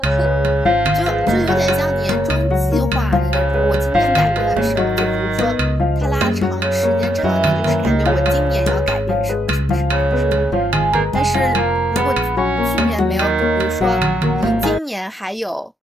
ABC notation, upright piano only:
X:1
M:4/4
L:1/8
Q:1/4=146
K:Dbmix
V:1 name="Upright piano"
z [A,Ac]2 [F,Ff]2 [A,Ac]2 [G,Gg] | [G,Gg]2 [B,Bd]2 [G,Gg] [B,Bd]2 [F,Ff]- | [F,Ff] [A,Ac]2 [F,Ff]2 [A,Ac]2 [G,Gg] | [G,Gg]2 [Cce]2 [F,Ff] [A,Ac]2 [G,Gg]- |
[G,Gg] [B,Bd]2 [G,Gg]2 [B,Bd]2 [F,Ff] | [F,Ff]2 [A,Ac]2 [F,Ff] [A,Ac]2 [F,Ff]- | [F,Ff] [A,Ac]2 [F,Ff]2 [A,Ac]2 [F,Ff] | [F,Ff]2 [A,Ac]2 [G,Gg] [B,Bd]2 [G,Gg]- |
[G,Gg] [B,Bd]2 [G,Gg]2 [B,Bd]2 [A,Aa] |]